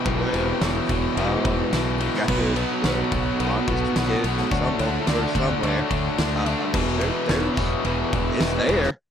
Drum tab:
CC |----------------|x---------------|----------------|x---------------|
RD |x-x-x-x-x-x-x-x-|--x-x-x-x-x-x-x-|x-x-x-x-x-x-x-x-|--x-x-x-x-x-x-x-|
SD |----o-------o--o|----o-------o--o|----o-------o---|----o-------o--o|
BD |o-----o---o-----|o-----o---o-----|o-----o---o-----|o-----o---o-----|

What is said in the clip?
as well. Whoever it is. Um, you got the, the Wanda's two kids in some multiverse somewhere. Uh, I mean, there's, there's, it's there.